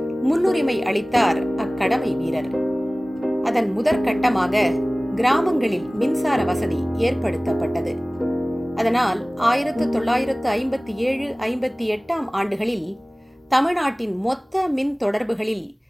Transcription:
felt piano
Already playing: D#2 D#3 A#3 D#4 G4 A#4 C5
0.46 A#3 D#4 G4 A#4
1.15 C2 C3 C4 D#4 G4 A#4
1.84 C4 D#4 G4 A#4
2.53 C4 D#4 G4 C5
3.22 C4 D#4 G4 C5
3.91 C2 C3 C4 D#4 G4 G#4
4.60 C4 D#4 G4 G#4
5.30 C4 D#4 G4 G#4
6.01 C4 D#4 G4 A#4
6.36 F1 F2 C4 D#4 F4 G#4
7.46 C4 D#4 F4 G#4
8.20 C4 D#4 F4 A#4
9.20 C5
9.38 D#5
9.61 F5
9.75 D#2 A#3 D#4 G4
9.80 A#4

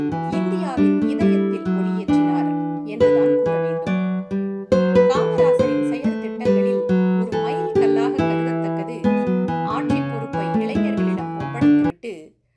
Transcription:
nylon-string guitar
Already playing: D3 F#4
0.12 E3
0.32 F#3 E4
0.77 G3 D4
1.02 A3
1.20 G3 E4
1.65 F#3
2.08 E3 D4
3.00 D3 B4
3.46 E3
3.87 F#3 D5
4.31 G3
4.72 F#3 C5
4.95 B4
5.15 E3 A4
5.38 B4
5.59 D3 C5
6.04 A3
6.45 G3 B4
6.89 F#3
7.32 E3 A4
7.75 D3 G4
8.18 E3 E4
9.04 G#3 B3
9.27 F#3
9.48 E3
9.70 D3
9.90 C#3 C#4
10.33 E3
10.54 A3
10.75 G#3 E4
10.97 F#3
11.18 E3
11.40 C#3
11.61 D3 D4
11.84 E3

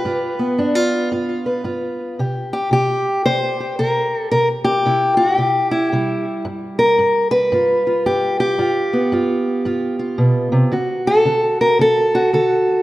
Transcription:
steel-string acoustic guitar
Already playing: B4
0.05 G2 F4
0.39 B3
0.58 G2 D4
0.75 F4
1.12 G2 F4
1.46 B4
1.64 G2 F4
2.19 C3 G4
2.53 G4
2.71 C3 G4
3.26 C3 C5
3.60 G4
3.79 C3 A#4
4.18 A4
4.31 C3 A#4
4.64 G4
4.86 C3 E4
5.17 F#4
5.37 C3 G4
5.71 E4
5.92 C3 G3
6.45 G2
6.79 A#4
6.99 G2
7.31 B4
7.52 G2 F4
7.87 F4
8.06 G2 G4
8.40 G4
8.58 G2 F4
8.93 B3
9.12 G2 F4
9.65 G2 F4
9.99 F4
10.18 B2
10.52 C3
10.72 D3 F#4
11.07 A4
11.25 D3 F#4
11.61 A#4
11.79 D3 A4
12.15 F#4
12.33 D3 A4

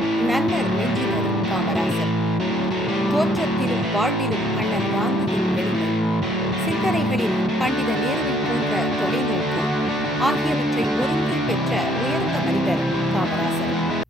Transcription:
overdriven electric guitar
0.02 A2 E3
0.48 A2 F#3
0.77 A2 F#3
0.95 A2 G3
1.43 A2 F#3
1.75 A2 F#3
1.91 A2 E3
2.40 A2 F#3
2.70 A2 F#3
2.88 A2 G3
3.36 A2 F#3
3.66 A2 F#3
3.83 A2 E3
4.33 A2 F#3
4.62 A2 F#3
4.79 A2 G3
5.27 A2 F#3
5.56 A2 F#3
5.74 A2 E3
6.22 A2 F#3
6.52 A2 F#3
6.70 A2 G3
7.18 A2 F#3
7.48 A2 F#3
7.66 D3 A3 D4 F#4
7.95 D3 A3 D4 F#4
8.14 D3 A3 D4 F#4
8.43 D3 A3 D4 F#4
8.61 D3 A3 D4 F#4
8.91 D3 A3 D4 F#4
9.09 D3 A3 D4 F#4
9.39 D3 A3 D4 F#4
9.58 D3 A3 D4 F#4
9.87 D3 A3 D4 F#4
10.04 D3 A3 D4 F#4
10.35 D3 A3 D4 F#4
10.53 D3 A3 D4 F#4
10.83 D3 A3 D4 F#4
11.01 D3 A3 D4 F#4
11.31 D3 A3 D4 F#4
11.48 C3 E3 G3 C4 E4
11.78 C3 E3 G3 C4 E4
11.97 C3 E3 G3 C4 E4
12.27 C3 E3 G3 C4 E4
12.44 C3 E3 G3 C4 E4
12.76 C3 E3 G3 C4 E4
12.93 C3 E3 G3 C4 E4
13.24 E3 G#3 B3 E4
13.42 E3 G#3 B3 E4
13.72 E3 G#3 B3 E4
13.90 E3 G#3 B3 E4

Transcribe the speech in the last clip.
நன்னர் நெஞ்சினர் காமராசர். தோற்றத்திலும் வாழ்விலும் அண்ணல் காந்தியின் எளிமை. சிந்தனைகளில் பண்டித நேருவை போன்ற தொலைநோக்கு ஆகியவற்றை ஒருங்கே பெற்ற உயர்ந்த மனிதர் காமராசர்.